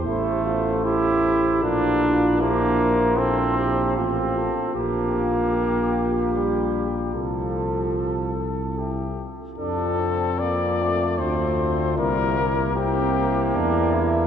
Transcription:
<<
  \new Staff \with { instrumentName = "Trumpet" } { \time 3/4 \key f \major \tempo 4 = 76 c''2 bes'4 | c''2~ c''8 r8 | g'2. | a'2 g'8 r8 |
a'4 d''4 c''4 | bes'4 g'4. r8 | }
  \new Staff \with { instrumentName = "Flugelhorn" } { \time 3/4 \key f \major e'8 f'8 g'4 f'4 | g'8 bes'8 a'8 g'8 f'8 a'8 | g'8 r8 f'8 g'4. | a'2~ a'8 r8 |
d'8 c'8 bes8 a4. | g8 bes8 c'4 d'8 e'8 | }
  \new Staff \with { instrumentName = "French horn" } { \time 3/4 \key f \major a'2 f'4 | e'2 f'4~ | f'2.~ | f'4. r8 e'8 r8 |
f'2 f'4 | e'4 e'2 | }
  \new Staff \with { instrumentName = "Trombone" } { \time 3/4 \key f \major a4 e'4 d'4 | bes4 c'4 c'4 | bes2 g8 r8 | f2 r4 |
c'2 c'4 | bes4 bes2 | }
  \new Staff \with { instrumentName = "Bass trombone" } { \clef bass \time 3/4 \key f \major a,,2 bes,,4~ | bes,,2 a,,8 r8 | bes,,2. | c,2~ c,8 r8 |
f,2 d,4 | c,2 e,4 | }
>>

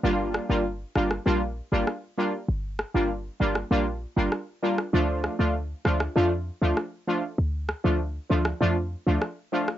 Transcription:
<<
  \new Staff \with { instrumentName = "Synth stab" } { \time 4/4 \key g \minor \tempo 4 = 98 <g bes d' f'>8. <g bes d' f'>16 r8 <g bes d' f'>16 r16 <g bes d' f'>16 r8 <g bes d' f'>16 r8 <g bes d' f'>16 r16 | r8. <g bes d' f'>16 r8 <g bes d' f'>16 r16 <g bes d' f'>16 r8 <g bes d' f'>16 r8 <g bes d' f'>16 r16 | <f a d' f'>8. <f a d' f'>16 r8 <f a d' f'>16 r16 <f a d' f'>16 r8 <f a d' f'>16 r8 <f a d' f'>16 r16 | r8. <f a d' f'>16 r8 <f a d' f'>16 r16 <f a d' f'>16 r8 <f a d' f'>16 r8 <f a d' f'>16 r16 | }
  \new Staff \with { instrumentName = "808-style bass" } { \clef bass \time 4/4 \key g \minor g,,8. g,,8. g,,8 bes,,8. g,,16 r4 | g,,8. g,,8. g,,8 bes,,8. g,,16 r4 | d,8. d,8. d,8 f,8. d,16 r4 | d,8. d,8. d,8 f,8. d,16 r4 | }
  \new DrumStaff \with { instrumentName = "Drums" } \drummode { \time 4/4 r8 ss8 r8 ss16 ss16 r4 ss4 | r8 ss8 r8. ss16 r4 ss8. ss16 | r8 ss8 r8 ss16 ss16 r4 ss4 | r8 ss8 r8. ss16 r4 ss8. ss16 | }
>>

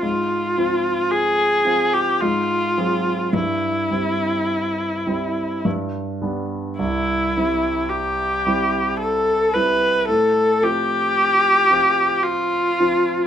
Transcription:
<<
  \new Staff \with { instrumentName = "Viola" } { \time 3/4 \key c \major \tempo 4 = 55 f'4 aes'8. g'16 f'4 | e'2 r4 | e'4 g'4 a'8 b'8 | a'8 g'4. f'4 | }
  \new Staff \with { instrumentName = "Grand piano" } { \time 3/4 \key c \major aes,8 <f c' f'>4 <f c' f'>8 aes,8 <ges c' aes'>8 | g,8 <g c' e'>4 <g c' e'>8 g,8 <g b d'>8 | c,8 <g c' e'>4 <g c' e'>4 <g c' e'>8 | a,8 <f c' f'>4 <f c' f'>4 <f c' f'>8 | }
>>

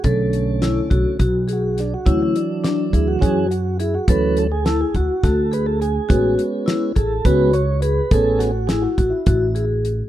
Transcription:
<<
  \new Staff \with { instrumentName = "Vibraphone" } { \time 7/8 \key d \lydian \tempo 4 = 104 a'4 e'8 fis'8 fis'8 gis'4 | e'4 d'8 gis'8 fis'4 gis'8 | a'4 e'8 fis'8 fis'8 gis'4 | fis'4 e'8 gis'8 fis'4 gis'8 |
a'4 e'8 fis'8 fis'8 gis'4 | }
  \new Staff \with { instrumentName = "Tonewheel organ" } { \time 7/8 \key d \lydian r2 r8 fis'8 d'16 fis'16~ | fis'16 cis'16 d'4 e'16 fis'16 gis'8 fis'8 e'16 fis'16 | b'8 a'16 gis'16 a'16 gis'16 fis'8 a'8 b'16 a'16 gis'8~ | gis'8 r4 a'8 b'8 cis''8 b'8 |
a'8 fis'8 gis'16 fis'8 e'4 r8. | }
  \new Staff \with { instrumentName = "Tonewheel organ" } { \time 7/8 \key d \lydian <d a cis'>4. <d a cis'>8 r4. | <e fis cis'>2 <e fis cis'>8 r4 | <e fis cis'>8 r2. | <gis b cis'>4. r8 <gis b cis'>8 r4 |
<b cis' gis'>8 r2. | }
  \new Staff \with { instrumentName = "Upright bass" } { \clef bass \time 7/8 \key d \lydian b,,4. b,,16 r16 b,,4. | d,8 r4 d,8 fis,4. | d,4. d,16 r16 d,4. | a,,8 r4 a,,8 cis,4. |
a,,4. a,,16 r16 a,,4. | }
  \new DrumStaff \with { instrumentName = "Drums" } \drummode { \time 7/8 <hh bd>8 hh8 <hh sn>8 <hh bd>8 <hh bd>8 hh8 <hh sn>8 | <hh bd>8 hh8 <hh sn>8 <hh bd>8 <hh bd>8 hh8 hh8 | <hh bd>8 hh8 <hh sn>8 <hh bd>8 <hh bd sn>8 hh8 hh8 | <hh bd>8 hh8 <hh sn>8 <hh bd>8 <hh bd>8 hh8 hh8 |
<hh bd>8 <hh sn>8 <hh sn>8 <hh bd>8 <hh bd>8 hh8 hh8 | }
>>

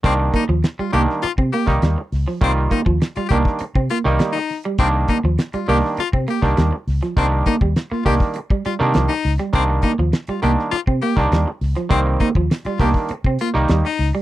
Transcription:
<<
  \new Staff \with { instrumentName = "Baritone saxophone" } { \time 4/4 \key c \minor \tempo 4 = 101 c'16 r16 ees'16 r8 f'16 g'16 r16 f'16 r16 g'8 r4 | c'16 r16 ees'16 r8 f'16 g'16 r8. f'16 r8 ees'8 r16 | c'16 r16 ees'16 r8 f'16 g'16 r16 f'16 r16 g'8 r4 | c'16 r16 ees'16 r8 f'16 g'16 r8. f'16 r8 ees'8 r16 |
c'16 r16 ees'16 r8 f'16 g'16 r16 f'16 r16 g'8 r4 | c'16 r16 ees'16 r8 f'16 g'16 r8. f'16 r8 ees'8 r16 | }
  \new Staff \with { instrumentName = "Clav" } { \clef bass \time 4/4 \key c \minor <ees g bes d'>8. r8. <ees g bes d'>8 r8. <ees g bes ees'>8 r8. | <ees g bes f'>8. r8. <ees g bes d'>8 r8. <ees g bes ees'>8 r8. | <ees g bes d'>8. r8. <ees g bes d'>8 r8. <ees g bes d'>8 r8. | <ees g bes d'>8. r8. <ees g bes d'>8 r8. <ees g bes d'>8 r8. |
<ees g bes d'>8. r8. <ees g bes d'>8 r8. <ees g bes d'>8 r8. | <ees g bes c'>8. r8. <ees g bes d'>8 r8. <ees g bes ees'>8 r8. | }
  \new Staff \with { instrumentName = "Clean electric guitar" } { \clef bass \time 4/4 \key c \minor r8 bes16 f16 r16 g16 bes16 r8 c'16 bes16 r16 g16 r8 f16 | r8 bes16 f16 r16 g16 bes16 r8 c'16 bes16 r16 g16 r8 g16 | r8 bes16 f16 r16 g16 bes16 r8 c'16 bes16 r16 g16 r8 f16 | r8 bes16 g16 r16 bes16 bes16 r8 g16 g16 r16 f16 r8 g16 |
r8 bes16 f16 r16 g16 bes16 r8 c'16 bes16 r16 g16 r8 f16 | r8 bes16 f16 r16 g16 bes16 r8 c'16 bes16 r16 g16 r8 g16 | }
  \new Staff \with { instrumentName = "Fingered electric bass" } { \clef bass \time 4/4 \key c \minor c,8 r16 ees,16 r8 c,16 r8 c16 r16 c,16 ees,16 r16 des,16 r16 | c,8 r16 ees,16 r8 c,16 r8 c16 r16 c,16 r4 | c,8 r16 ees,16 r8 c,16 r8 c16 r16 c,16 ees,16 r16 des,16 r16 | c,8 r16 ees,16 r8 c,16 r4 c16 c,16 r16 des,16 r16 |
c,8 r16 ees,16 r8 c,16 r8 c16 r16 c,16 ees,16 r16 des,16 r16 | c,8 r16 ees,16 r8 c,16 r8 c16 r16 c,16 ees,16 r16 des,16 r16 | }
  \new DrumStaff \with { instrumentName = "Drums" } \drummode { \time 4/4 <hh bd>8 <hh bd>8 <hh sn>8 hh16 sn16 hh16 bd16 hh16 <bd sn>16 <hh sn>8 <hho sn>16 sn16 | <hh bd>8 <hh bd>16 bd16 <hh sn>16 hh16 <hh bd>16 <bd sn>16 hh16 bd16 hh16 sn16 <hh sn>8 <hho sn>16 hh16 | <hh bd>8 <hh bd>8 <hh sn>16 hh16 hho16 sn16 hh16 bd16 hh16 <bd sn>16 <hh sn>8 <hho sn>16 <hh sn>16 | <hh bd>8 <hh bd>16 bd16 <hh sn>8 <hho bd>16 <bd sn>16 hh16 bd16 hh16 sn16 <hh sn>8 <hho sn>16 <hh sn>16 |
<hh bd>8 <hh bd>8 <hh sn>16 hh16 hh16 sn16 hh16 bd16 hh16 <bd sn>16 <hh sn>8 <hho sn>16 <hh sn>16 | <hh bd>8 <hh bd>16 bd16 <hh sn>16 hh16 <hho bd>16 <bd sn>16 hh16 bd16 hh16 sn16 <hh sn>8 <hho sn>8 | }
>>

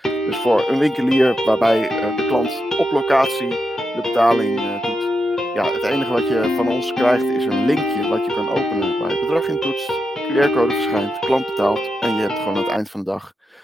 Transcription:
\new Staff \with { instrumentName = "Clean electric guitar" } { \time 4/4 \key c \dorian \tempo 4 = 113 <ees' g'>8 <f' a'>8 <g' bes'>4 <g' c''>8 <g' bes'>8 <ees' a'>8 <ees' g'>8 | <ees' g'>8 <f' a'>8 <g' bes'>4 <g' c''>8 <g' bes'>8 <ees' a'>8 <f' bes'>8 | <c' g'>8 <f' a'>8 <f' bes'>4 <f' c''>8 <g' bes'>8 <f' a'>8 <ees' g'>8 | <c' f'>8 <f' a'>8 <c' g'>4 <c' f'>8 <ees' g'>8 <f' a'>8 <g' bes'>8 |
<ees' g'>8 <f' a'>8 <g' bes'>4 <g' c''>8 <g' bes'>8 <ees' a'>8 <ees' g'>8 | <ees' g'>8 <f' a'>8 <g' bes'>4 <g' c''>8 <g' bes'>8 <ees' a'>8 <f' bes'>8 | }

